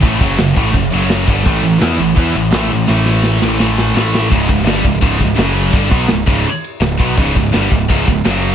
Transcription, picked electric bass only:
\new Staff \with { instrumentName = "Picked electric bass" } { \clef bass \time 4/4 \key cis \minor \tempo 4 = 168 a,,8 fis,,8 fis,,8 a,,8 fis,,8 fis,,4 g,,8 | a,,8 a,,8 e,8 a,,8 e,8 a,,8 a,,8 a,,8 | a,,4. a,,8 a,,4 a,,4 | cis,,8 cis,,8 g,,8 cis,,8 cis,,8 cis,,8 fis,,4 |
g,,8 b,,8 cis,,8 cis,,8 r4 cis,,8 b,,8 | cis,,8 cis,,8 g,,8 cis,,8 cis,,8 cis,,8 fis,,4 | }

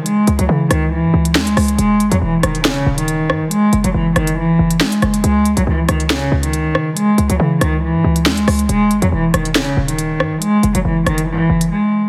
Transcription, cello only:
\new Staff \with { instrumentName = "Cello" } { \clef bass \time 4/4 \key cis \minor \tempo 4 = 139 gis8. fis16 e8 dis8 e4 gis4 | gis8. fis16 e8 dis8 cis8. dis4~ dis16 | gis8. fis16 e8 dis8 e4 gis4 | gis8. fis16 e8 dis8 cis8. dis4~ dis16 |
gis8. fis16 e8 dis8 e4 gis4 | gis8. fis16 e8 dis8 cis8. dis4~ dis16 | gis8. fis16 e8 dis8 e4 gis4 | }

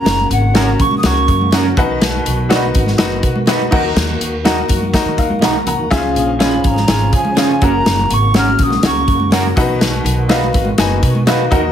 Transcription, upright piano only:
<<
  \new Staff \with { instrumentName = "Upright piano" } { \time 4/4 \key ces \lydian \tempo 4 = 123 << { r1 | r1 | r2 r8 f''8 <ges'' bes''>8 <ges'' bes''>8~ | <ges'' bes''>8 r2. r8 |
r1 | r1 | } \\ { <des' ges' bes' ges''>8 r8 <des' ges' bes' ges''>4 <des' ges' bes' ges''>4 <des' ges' bes' ges''>8 <ees' ges' ces'' ges''>8~ | <ees' ges' ces'' ges''>8 r8 <d' ees' ges' ces'' ges''>4 <ees' ges' ces'' ges''>4 <ees' ges' ces'' ges''>8 <ees' ges' bes' ges''>8~ | <ees' ges' bes' ges''>8 r8 <ees' ges' bes' ges''>4 <ees' ges' bes' ges''>4 r4 | <des' f' aes' fes'' f''>4 <des' f' aes' f''>4 <des' f' aes' f''>4 <des' f' aes' f''>8 <des' ges' bes' ges''>8~ |
<des' ges' bes' ges''>8 r8 <des' ges' bes' ges''>4 <des' ges' aes' bes' ges''>4 <des' ges' bes' ges''>8 <ees' ges' ces'' ges''>8~ | <ees' ges' ces'' ges''>8 r8 <ees' ges' ces'' f''>4 <ees' ges' ces'' aes''>4 <ees' ges' ces'' f''>8 <ees' ges' bes' ges''>8 | } >> }
  \new Staff \with { instrumentName = "Upright piano" } { \clef bass \time 4/4 \key ces \lydian r2. r8 ces8~ | ces4 r2 r8 ees8~ | ees4 r2. | des4. r2 r8 |
r2. r8 ces8~ | ces4 r2 r8 ees8 | }
>>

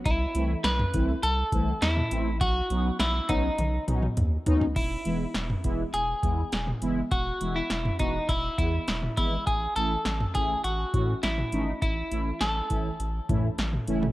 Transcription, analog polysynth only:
\new Staff \with { instrumentName = "Analog polysynth" } { \time 4/4 \key e \major \tempo 4 = 102 r8 <e a c' e'>8 r8 <e a c' e'>8 r8 <e a c' e'>8 r8 <e a c' e'>8 | r8 <fis b cis' dis'>8 r8 <fis b cis' dis'>8 r8 <fis b cis' dis'>8 r8 <fis b cis' dis'>8 | r8 <e gis b e'>8 r8 <e gis b e'>8 r8 <e gis b e'>8 r8 <e gis b e'>8 | r8 <e gis b e'>8 r8 <e gis b fis'>8 r8 <e gis b e'>8 r8 <e gis b e'>8 |
r8 <e a cis' e'>8 r8 <e a cis' e'>8 r8 <e a cis' fis'>8 r8 <e a cis' dis'>8 | r8 <e a cis' e'>8 r8 <e a cis' e'>8 r8 <e a cis' e'>8 r8 <e a cis' e'>8 | }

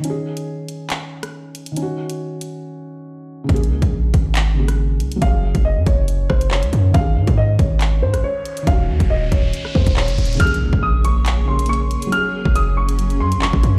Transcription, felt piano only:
\new Staff \with { instrumentName = "Felt piano" } { \time 4/4 \key bes \minor \tempo 4 = 139 <ees des' aes'>1 | <ees des' ges'>1 | <des bes aes'>2~ <des bes aes'>8 <des bes aes'>4. | <ges des' aes'>1 |
<ees des' aes'>1 | <ees des' ges'>1 | <des bes aes'>2~ <des bes aes'>8 <des bes aes'>4. | <ges des' aes'>1 | }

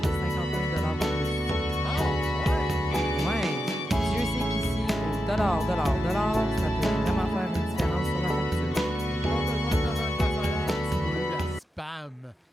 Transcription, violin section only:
\new Staff \with { instrumentName = "Violin section" } { \time 4/4 \key d \lydian \tempo 4 = 62 b''4 cis'''4 b''4 d'''4 | cis'''4 a''2. | b''4 cis'''2 b''4 | }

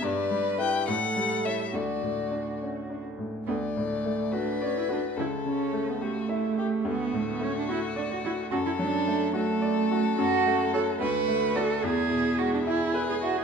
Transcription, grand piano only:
\new Staff \with { instrumentName = "Grand piano" } { \time 6/8 \key d \major \tempo 4. = 72 g,8 g8 <e' b'>8 a,8 g8 <e' cis''>8 | d,8 a,8 d'8 cis'8 d'8 a,8 | d,8 a,8 a8 fis'8 d''8 fis'8 | cis,8 cis8 a8 g'8 e''8 g'8 |
d,8 a,8 a8 fis'8 d''8 fis'8 | fis,8 fis8 a8 fis'8 d''8 fis'8 | \key e \mixolydian fis,8 a8 <fis' cis''>8 d,8 a8 <fis' d''>8 | e,8 b,8 gis8 e'8 b'8 e'8 | }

